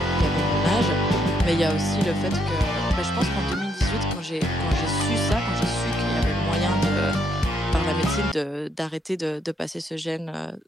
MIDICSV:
0, 0, Header, 1, 9, 480
1, 0, Start_track
1, 0, Tempo, 601805
1, 1129, Time_signature, 4, 2, 24, 8
1, 6634, End_track
2, 0, Start_track
2, 0, Title_t, "Lead electric guitar"
2, 0, Program_c, 0, 29
2, 0, Note_on_c, 0, 71, 94
2, 865, Note_off_c, 0, 71, 0
2, 1858, Note_on_c, 0, 67, 91
2, 1970, Note_off_c, 0, 67, 0
2, 1975, Note_on_c, 0, 71, 74
2, 2106, Note_off_c, 0, 71, 0
2, 2106, Note_on_c, 0, 74, 84
2, 2331, Note_off_c, 0, 74, 0
2, 2343, Note_on_c, 0, 76, 86
2, 2567, Note_off_c, 0, 76, 0
2, 2570, Note_on_c, 0, 79, 79
2, 2803, Note_off_c, 0, 79, 0
2, 2813, Note_on_c, 0, 79, 85
2, 3045, Note_off_c, 0, 79, 0
2, 3771, Note_on_c, 0, 67, 86
2, 3873, Note_off_c, 0, 67, 0
2, 3877, Note_on_c, 0, 71, 72
2, 3988, Note_off_c, 0, 71, 0
2, 3988, Note_on_c, 0, 74, 93
2, 4220, Note_on_c, 0, 76, 82
2, 4233, Note_off_c, 0, 74, 0
2, 4469, Note_off_c, 0, 76, 0
2, 4478, Note_on_c, 0, 79, 74
2, 4706, Note_off_c, 0, 79, 0
2, 4715, Note_on_c, 0, 79, 91
2, 4957, Note_off_c, 0, 79, 0
2, 5210, Note_on_c, 0, 67, 84
2, 5327, Note_off_c, 0, 67, 0
2, 5330, Note_on_c, 0, 70, 94
2, 5448, Note_off_c, 0, 70, 0
2, 5457, Note_on_c, 0, 77, 92
2, 5688, Note_off_c, 0, 77, 0
2, 5702, Note_on_c, 0, 74, 89
2, 5931, Note_off_c, 0, 74, 0
2, 6432, Note_on_c, 0, 77, 111
2, 6634, Note_off_c, 0, 77, 0
2, 6634, End_track
3, 0, Start_track
3, 0, Title_t, "Upright piano"
3, 0, Program_c, 1, 0
3, 0, Note_on_c, 1, 60, 75
3, 0, Note_on_c, 1, 65, 65
3, 0, Note_on_c, 1, 67, 70
3, 0, Note_on_c, 1, 72, 83
3, 120, Note_off_c, 1, 60, 0
3, 124, Note_off_c, 1, 65, 0
3, 124, Note_off_c, 1, 67, 0
3, 128, Note_off_c, 1, 72, 0
3, 167, Note_on_c, 1, 59, 106
3, 176, Note_on_c, 1, 62, 100
3, 177, Note_on_c, 1, 67, 96
3, 185, Note_on_c, 1, 71, 110
3, 360, Note_off_c, 1, 59, 0
3, 365, Note_off_c, 1, 62, 0
3, 365, Note_off_c, 1, 67, 0
3, 369, Note_off_c, 1, 71, 0
3, 411, Note_on_c, 1, 59, 71
3, 415, Note_on_c, 1, 62, 66
3, 420, Note_on_c, 1, 67, 72
3, 426, Note_on_c, 1, 71, 78
3, 602, Note_off_c, 1, 59, 0
3, 604, Note_off_c, 1, 62, 0
3, 607, Note_off_c, 1, 67, 0
3, 609, Note_off_c, 1, 71, 0
3, 657, Note_on_c, 1, 59, 77
3, 661, Note_on_c, 1, 62, 71
3, 665, Note_on_c, 1, 67, 74
3, 673, Note_on_c, 1, 71, 88
3, 845, Note_off_c, 1, 59, 0
3, 847, Note_off_c, 1, 62, 0
3, 849, Note_off_c, 1, 67, 0
3, 853, Note_off_c, 1, 71, 0
3, 886, Note_on_c, 1, 59, 98
3, 893, Note_on_c, 1, 62, 87
3, 895, Note_on_c, 1, 67, 84
3, 903, Note_on_c, 1, 71, 113
3, 1079, Note_off_c, 1, 59, 0
3, 1083, Note_off_c, 1, 62, 0
3, 1084, Note_off_c, 1, 67, 0
3, 1088, Note_off_c, 1, 71, 0
3, 6634, End_track
4, 0, Start_track
4, 0, Title_t, "Overdriven electric guitar"
4, 0, Program_c, 2, 29
4, 0, Note_on_c, 2, 53, 93
4, 0, Note_on_c, 2, 60, 83
4, 0, Note_on_c, 2, 65, 85
4, 0, Note_on_c, 2, 69, 94
4, 152, Note_off_c, 2, 53, 0
4, 157, Note_off_c, 2, 60, 0
4, 159, Note_off_c, 2, 65, 0
4, 159, Note_on_c, 2, 55, 88
4, 164, Note_off_c, 2, 69, 0
4, 166, Note_on_c, 2, 59, 91
4, 172, Note_on_c, 2, 62, 93
4, 180, Note_on_c, 2, 67, 106
4, 1109, Note_off_c, 2, 55, 0
4, 1113, Note_off_c, 2, 59, 0
4, 1115, Note_off_c, 2, 62, 0
4, 1119, Note_off_c, 2, 67, 0
4, 6634, End_track
5, 0, Start_track
5, 0, Title_t, "Overdriven electric guitar"
5, 0, Program_c, 3, 29
5, 0, Note_on_c, 3, 41, 97
5, 0, Note_on_c, 3, 48, 91
5, 0, Note_on_c, 3, 53, 99
5, 151, Note_off_c, 3, 41, 0
5, 154, Note_off_c, 3, 48, 0
5, 155, Note_off_c, 3, 53, 0
5, 170, Note_on_c, 3, 43, 90
5, 173, Note_on_c, 3, 50, 97
5, 177, Note_on_c, 3, 55, 97
5, 393, Note_off_c, 3, 43, 0
5, 399, Note_off_c, 3, 50, 0
5, 402, Note_on_c, 3, 43, 89
5, 406, Note_off_c, 3, 55, 0
5, 408, Note_on_c, 3, 50, 100
5, 415, Note_on_c, 3, 55, 107
5, 628, Note_off_c, 3, 43, 0
5, 633, Note_off_c, 3, 50, 0
5, 638, Note_on_c, 3, 43, 118
5, 643, Note_on_c, 3, 50, 116
5, 644, Note_off_c, 3, 55, 0
5, 653, Note_on_c, 3, 55, 115
5, 870, Note_off_c, 3, 43, 0
5, 870, Note_off_c, 3, 50, 0
5, 876, Note_off_c, 3, 55, 0
5, 880, Note_on_c, 3, 43, 70
5, 880, Note_on_c, 3, 50, 82
5, 886, Note_on_c, 3, 55, 82
5, 1110, Note_off_c, 3, 43, 0
5, 1110, Note_off_c, 3, 50, 0
5, 1113, Note_off_c, 3, 55, 0
5, 1125, Note_on_c, 3, 43, 92
5, 1830, Note_off_c, 3, 43, 0
5, 1839, Note_on_c, 3, 43, 71
5, 2036, Note_off_c, 3, 43, 0
5, 2078, Note_on_c, 3, 46, 87
5, 2315, Note_off_c, 3, 46, 0
5, 2318, Note_on_c, 3, 53, 99
5, 2552, Note_off_c, 3, 53, 0
5, 2555, Note_on_c, 3, 49, 104
5, 2796, Note_off_c, 3, 49, 0
5, 3044, Note_on_c, 3, 43, 95
5, 3281, Note_off_c, 3, 43, 0
5, 3533, Note_on_c, 3, 41, 101
5, 3762, Note_off_c, 3, 41, 0
5, 3766, Note_on_c, 3, 43, 109
5, 4242, Note_off_c, 3, 43, 0
5, 4259, Note_on_c, 3, 46, 100
5, 4969, Note_off_c, 3, 46, 0
5, 4970, Note_on_c, 3, 43, 95
5, 5685, Note_off_c, 3, 43, 0
5, 5703, Note_on_c, 3, 43, 76
5, 5890, Note_off_c, 3, 43, 0
5, 5949, Note_on_c, 3, 46, 106
5, 6174, Note_off_c, 3, 46, 0
5, 6184, Note_on_c, 3, 53, 85
5, 6412, Note_off_c, 3, 53, 0
5, 6419, Note_on_c, 3, 49, 113
5, 6634, Note_off_c, 3, 49, 0
5, 6634, End_track
6, 0, Start_track
6, 0, Title_t, "Picked electric bass"
6, 0, Program_c, 4, 34
6, 0, Note_on_c, 4, 29, 82
6, 166, Note_off_c, 4, 29, 0
6, 166, Note_on_c, 4, 31, 96
6, 378, Note_off_c, 4, 31, 0
6, 414, Note_on_c, 4, 31, 93
6, 832, Note_off_c, 4, 31, 0
6, 887, Note_on_c, 4, 33, 87
6, 996, Note_off_c, 4, 33, 0
6, 1012, Note_on_c, 4, 31, 82
6, 1114, Note_off_c, 4, 31, 0
6, 1119, Note_on_c, 4, 31, 91
6, 1812, Note_off_c, 4, 31, 0
6, 1852, Note_on_c, 4, 31, 70
6, 2074, Note_off_c, 4, 31, 0
6, 2082, Note_on_c, 4, 34, 87
6, 2309, Note_off_c, 4, 34, 0
6, 2319, Note_on_c, 4, 41, 83
6, 2547, Note_off_c, 4, 41, 0
6, 2575, Note_on_c, 4, 37, 85
6, 2796, Note_off_c, 4, 37, 0
6, 3044, Note_on_c, 4, 31, 88
6, 3271, Note_off_c, 4, 31, 0
6, 3535, Note_on_c, 4, 29, 96
6, 3757, Note_off_c, 4, 29, 0
6, 3762, Note_on_c, 4, 31, 80
6, 4216, Note_off_c, 4, 31, 0
6, 4242, Note_on_c, 4, 34, 96
6, 4936, Note_off_c, 4, 34, 0
6, 4970, Note_on_c, 4, 31, 96
6, 5660, Note_off_c, 4, 31, 0
6, 5697, Note_on_c, 4, 31, 70
6, 5919, Note_off_c, 4, 31, 0
6, 5931, Note_on_c, 4, 34, 97
6, 6155, Note_off_c, 4, 34, 0
6, 6169, Note_on_c, 4, 41, 89
6, 6394, Note_off_c, 4, 41, 0
6, 6415, Note_on_c, 4, 37, 86
6, 6634, Note_off_c, 4, 37, 0
6, 6634, End_track
7, 0, Start_track
7, 0, Title_t, "Muted overdriven electric guitar strokes"
7, 2807, Note_on_c, 9, 29, 49
7, 2887, Note_off_c, 9, 29, 0
7, 6634, End_track
8, 0, Start_track
8, 0, Title_t, "Muted picked electric bass strokes"
8, 2814, Note_on_c, 9, 29, 40
8, 2894, Note_off_c, 9, 29, 0
8, 6634, End_track
9, 0, Start_track
9, 0, Title_t, "Drums"
9, 164, Note_on_c, 9, 36, 101
9, 177, Note_on_c, 9, 38, 80
9, 243, Note_off_c, 9, 36, 0
9, 257, Note_off_c, 9, 38, 0
9, 295, Note_on_c, 9, 38, 68
9, 375, Note_off_c, 9, 38, 0
9, 529, Note_on_c, 9, 38, 74
9, 609, Note_off_c, 9, 38, 0
9, 646, Note_on_c, 9, 38, 93
9, 726, Note_off_c, 9, 38, 0
9, 882, Note_on_c, 9, 38, 100
9, 962, Note_off_c, 9, 38, 0
9, 1003, Note_on_c, 9, 38, 92
9, 1082, Note_off_c, 9, 38, 0
9, 1117, Note_on_c, 9, 51, 83
9, 1118, Note_on_c, 9, 36, 98
9, 1197, Note_off_c, 9, 51, 0
9, 1198, Note_off_c, 9, 36, 0
9, 1358, Note_on_c, 9, 51, 71
9, 1437, Note_off_c, 9, 51, 0
9, 1603, Note_on_c, 9, 51, 94
9, 1609, Note_on_c, 9, 38, 100
9, 1683, Note_off_c, 9, 51, 0
9, 1689, Note_off_c, 9, 38, 0
9, 1841, Note_on_c, 9, 51, 70
9, 1921, Note_off_c, 9, 51, 0
9, 2081, Note_on_c, 9, 36, 123
9, 2085, Note_on_c, 9, 51, 91
9, 2161, Note_off_c, 9, 36, 0
9, 2165, Note_off_c, 9, 51, 0
9, 2320, Note_on_c, 9, 36, 106
9, 2324, Note_on_c, 9, 51, 64
9, 2400, Note_off_c, 9, 36, 0
9, 2404, Note_off_c, 9, 51, 0
9, 2562, Note_on_c, 9, 51, 90
9, 2569, Note_on_c, 9, 38, 111
9, 2642, Note_off_c, 9, 51, 0
9, 2649, Note_off_c, 9, 38, 0
9, 2803, Note_on_c, 9, 51, 67
9, 2883, Note_off_c, 9, 51, 0
9, 3035, Note_on_c, 9, 51, 73
9, 3039, Note_on_c, 9, 36, 88
9, 3115, Note_off_c, 9, 51, 0
9, 3119, Note_off_c, 9, 36, 0
9, 3277, Note_on_c, 9, 51, 72
9, 3356, Note_off_c, 9, 51, 0
9, 3519, Note_on_c, 9, 51, 83
9, 3526, Note_on_c, 9, 38, 112
9, 3599, Note_off_c, 9, 51, 0
9, 3605, Note_off_c, 9, 38, 0
9, 3760, Note_on_c, 9, 36, 111
9, 3760, Note_on_c, 9, 51, 72
9, 3839, Note_off_c, 9, 51, 0
9, 3840, Note_off_c, 9, 36, 0
9, 3994, Note_on_c, 9, 51, 98
9, 4074, Note_off_c, 9, 51, 0
9, 4240, Note_on_c, 9, 51, 71
9, 4242, Note_on_c, 9, 36, 108
9, 4320, Note_off_c, 9, 51, 0
9, 4322, Note_off_c, 9, 36, 0
9, 4483, Note_on_c, 9, 51, 98
9, 4489, Note_on_c, 9, 38, 107
9, 4563, Note_off_c, 9, 51, 0
9, 4569, Note_off_c, 9, 38, 0
9, 4727, Note_on_c, 9, 51, 73
9, 4806, Note_off_c, 9, 51, 0
9, 4964, Note_on_c, 9, 51, 85
9, 4966, Note_on_c, 9, 36, 90
9, 5044, Note_off_c, 9, 51, 0
9, 5045, Note_off_c, 9, 36, 0
9, 5208, Note_on_c, 9, 51, 74
9, 5288, Note_off_c, 9, 51, 0
9, 5442, Note_on_c, 9, 51, 99
9, 5448, Note_on_c, 9, 38, 110
9, 5521, Note_off_c, 9, 51, 0
9, 5528, Note_off_c, 9, 38, 0
9, 5687, Note_on_c, 9, 51, 82
9, 5767, Note_off_c, 9, 51, 0
9, 5926, Note_on_c, 9, 51, 110
9, 5927, Note_on_c, 9, 36, 114
9, 6006, Note_off_c, 9, 51, 0
9, 6007, Note_off_c, 9, 36, 0
9, 6163, Note_on_c, 9, 51, 67
9, 6168, Note_on_c, 9, 36, 99
9, 6243, Note_off_c, 9, 51, 0
9, 6247, Note_off_c, 9, 36, 0
9, 6404, Note_on_c, 9, 51, 99
9, 6411, Note_on_c, 9, 38, 102
9, 6484, Note_off_c, 9, 51, 0
9, 6490, Note_off_c, 9, 38, 0
9, 6634, End_track
0, 0, End_of_file